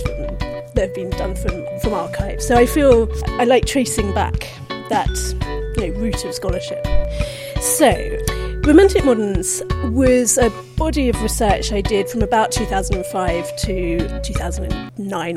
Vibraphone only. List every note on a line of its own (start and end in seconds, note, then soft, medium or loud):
0.07 0.23 D5 loud
0.42 0.58 D5 medium
0.78 1.10 B4 loud
1.14 1.50 C#5 medium
1.50 1.85 D5 loud
1.86 2.22 D5 loud
2.23 4.32 A4 medium
5.08 5.24 F#4 medium
5.45 5.80 A4 medium
5.81 6.52 B4 loud
6.53 6.87 D5 loud
6.88 7.23 D5 medium
7.23 7.58 C#5 medium
7.58 7.90 B4 medium
7.96 8.30 A4 loud
8.30 8.62 F#4 medium
8.66 10.03 F#4 medium
11.51 11.66 A4 medium
11.88 12.89 B4 medium
12.93 13.60 D5 medium
13.66 14.68 C#5 loud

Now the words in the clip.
from that have been done from, from archives. So I feel I like tracing back that you know, root of scholarship. So, Romantic Moderns was a body of research I did from about 2005 to 2009